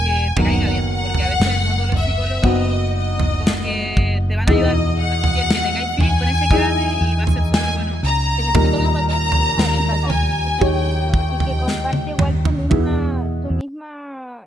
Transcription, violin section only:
Already playing: G#5
0.40 F#5
0.92 F#5
1.96 E5
2.47 D#5
2.98 D#5
4.49 D#5
5.00 F#5
6.02 G#5
7.53 G#5
8.05 A#5
9.09 A#5
10.12 G#5
10.65 G5
11.16 G5

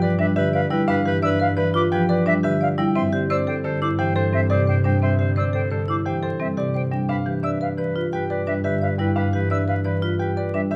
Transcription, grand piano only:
0.02 D5
0.36 E5
0.70 G5
0.88 F5
1.22 E5
1.57 B4
1.92 G5
2.09 D5
2.44 E5
2.79 G5
2.95 E5
3.31 D5
3.65 A4
3.99 G5
4.16 C5
4.50 D5
4.85 G5
5.03 E5
5.37 D5
5.71 A4
6.06 G5
6.23 C5
6.57 D5
6.91 G5
7.09 F5
7.43 E5
7.78 B4
8.13 G5
8.30 D5
8.65 E5
8.98 G5
9.16 F5
9.51 E5
9.85 B4
10.19 G5
10.37 D5
10.71 E5

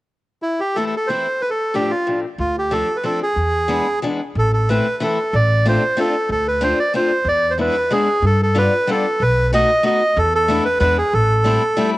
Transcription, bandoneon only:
0.42 E4
0.60 G4
0.75 A4
0.86 A4
0.97 A4
1.07 C5
1.41 B4
1.50 A4
1.75 G4
1.90 F4
2.40 F4
2.59 G4
2.72 A4
2.97 B4
3.05 A4
3.23 G#4
4.39 A4
4.53 A4
4.70 B4
5.03 A4
5.35 D5
5.68 C5
6.00 A4
6.31 A4
6.48 B4
6.63 C5
6.79 D5
6.96 C5
7.28 D5
7.50 C5
7.61 B4
7.92 G#4
8.26 A4
8.43 A4
8.58 B4
8.91 A4
9.22 B4
9.54 D#5
9.86 D#5
10.18 A4
10.35 A4
10.65 B4
10.80 B4
10.98 G#4
11.14 A4

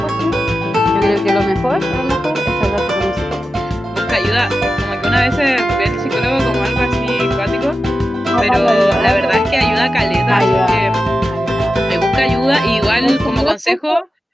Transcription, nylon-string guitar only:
Already playing: A2 G3 C#4 E4
0.20 G3 C#4 E4
0.48 E3
0.63 G3 C#4 E4
0.86 G3 C#4 E4
1.01 A2 G3 C#4 E4
1.40 G3 C#4 E4
1.56 E3
1.70 G3 C#4 E4
1.94 C4 F4 A4
2.10 D3
2.48 C4 F4 A4
2.64 A2
2.77 C4 F4 A4
3.16 D3 C4 F4 A4
3.55 C4 F4 A4
3.71 A2
3.97 C4 F4 A4
4.25 G3 D4 F4 B4
4.63 D4 F4 B4
4.80 D3
5.04 D4 F4 B4
5.32 G3 D4 F4 B4
5.70 D4 F4 B4
5.86 D3
6.12 D4 F4 B4
6.40 C3 B3 E4 G4
6.77 B3 E4 G4
6.93 G3
7.19 B3 E4 G4
7.47 C3 B3 E4 G4
7.85 B3 E4 G4
8.01 G3
8.27 B3 E4 G4
8.54 E3 B3 D4 G#4
8.92 B3 D4 G#4
9.08 B2
9.33 B3 D4 G#4
9.61 E3 B3 D4 G#4
9.99 B3 D4 G#4
10.14 B2
10.29 B3 D4 G#4
10.52 C4 G4 B4
10.68 A3
11.06 C4 G4
11.22 E3
11.48 C4 G4 B4
11.75 A3 C4 G4 B4
12.13 C4 G4 B4
12.28 E3
12.54 C4 G4 B4
12.82 D3 C4 F4 A4
13.20 C4 F4 A4
13.36 A2

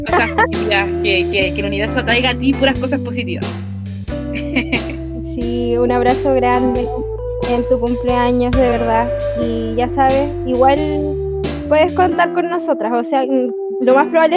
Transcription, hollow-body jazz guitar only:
0.54 G3 C4 D4
1.86 D3 G3 C4 F4
2.52 G3 B3 F4 A4
4.08 E3 B3 D4
6.53 A3 C4 G4 B4
8.75 F#3 C4 F4
12.11 F3 C4 E4
13.90 G3 B3 F4

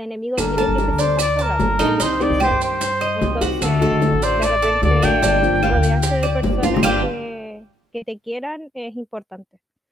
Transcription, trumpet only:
0.39 A#4
1.00 C5
1.21 D5
1.42 A#4
2.02 C5
2.22 D5
2.42 C5
2.63 C5
3.63 A4
4.23 C5
4.44 D5
4.83 D5
5.04 G5
6.83 G5

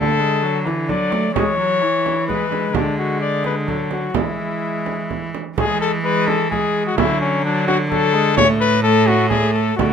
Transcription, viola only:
Already playing: A3
0.19 G#3
0.43 F#3
0.65 E3
0.89 D3
1.11 A3
1.35 G#3
1.58 F#3
1.82 E3
2.28 G#3
2.51 G#3
3.68 F#3
4.15 G#3
5.57 G#3
6.04 G#3
6.51 G#3
6.97 F#3
7.44 F#3
7.90 F#3
8.13 G#3
8.37 A3
8.84 A3
9.78 A3

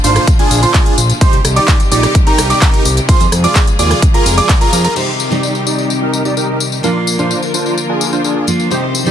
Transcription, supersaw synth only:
0.04 D4 F4 C5
0.39 D4 F4 G#4
0.63 D4 F4 C5
0.74 D4 F4 G#4
1.21 D#4 G4 C5
1.56 D#4 G4 D5
1.92 D#4 G4 D5
2.27 D#4 G4 A#4
2.50 D#4 G4 D5
3.09 F4 G#4 C5
3.44 F4 G#4 D5
3.79 F4 G#4 D5
4.14 F4 G#4 A#4
4.38 F4 G#4 D5
4.61 F4 G#4 A#4
4.73 F4 G#4 A#4
4.84 F4 G#4 A#4
4.96 D#4 G4 C5
5.31 D#4 G4 D5
5.67 D#4 G4 D5
6.02 D#4 G4 A#4
6.25 D#4 G4 D5
6.37 D#4 G4 A#4
6.84 D4 F4 A#4
7.19 D4 F4 C5
7.54 D4 F4 C5
7.89 D4 F4 G#4
8.13 D4 F4 C5
8.24 D4 F4 G#4
8.71 D#4 G4 C5
9.06 D#4 G4 D5

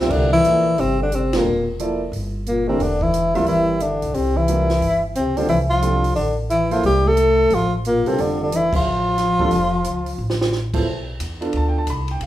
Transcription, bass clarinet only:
0.00 C3
0.10 D3
0.32 E3
0.78 C3
0.99 D3
1.12 C3
1.33 A#2
2.47 A#2
2.68 C3
2.79 D3
3.02 E3
3.35 F3
3.48 E3
3.81 D3
4.15 C3
4.36 E3
5.15 C3
5.36 D3
5.49 E3
5.70 F3
6.17 D3
6.51 E3
6.73 F3
6.84 G3
7.05 A3
7.51 F3
7.84 A#2
8.06 C3
8.18 D3
8.41 D3
8.52 E3
8.73 F3

